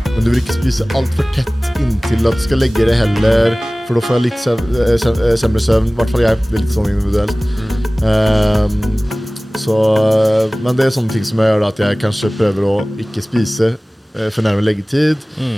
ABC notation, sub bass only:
X:1
M:4/4
L:1/16
Q:"Swing 16ths" 1/4=106
K:Dbmix
V:1 name="Sub bass" clef=bass
D,,3 E,, z2 E,,4 D,,2 D,,2 E,,2 | D,,3 C,, z2 B,,,2 z8 | C,,3 D,, z2 D,,4 C,,2 C,,2 D,,2 | C,,3 B,,, z2 A,,,3 z G,,,2 B,,,2 A,,,2 |
z16 | z16 |]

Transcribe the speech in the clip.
men du vil ikke spise altfor tett inntil at du skal legge det heller. For da får jeg litt sev- eh, eh, semre søvn. I hvert fall jeg. Det er litt sånn individuelt. Ehm, så, men det er sånne ting som jeg gjør da, at jeg kanskje prøver å ikke spise eh, for nærme leggetid.